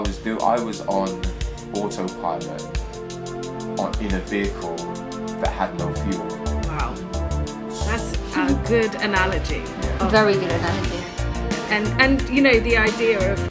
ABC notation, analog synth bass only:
X:1
M:4/4
L:1/16
Q:1/4=89
K:Bblyd
V:1 name="Analog synth bass" clef=bass
z16 | z16 | z2 D,, D,, z2 D,, D,, z2 D,, D,, z2 D,, A,,, | z2 C,, C,, z2 C,, C,, z2 C,, C,, z2 G,,, G,,, |
z2 B,,, B,,, z2 B,,, B,,, z2 B,,, B,,, z2 B,,, F,, |]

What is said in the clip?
was do I was on autopilot, on in a vehicle that had no fuel. wow mm. that's a good analogy Yeah. of Very good analogy. and and you know the idea of